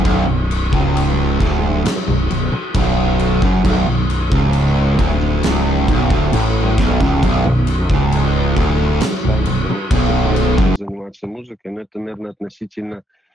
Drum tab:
CC |x-x-x-x-x-x-x-x-|x-x-x-x-x-x-x-x-|x-x-x-x-x-x-x-x-|
SD |--------o-------|--------o-----o-|--------o-------|
BD |o--o--o-----o--o|o--o--o---oo--oo|o--o--o-----o--o|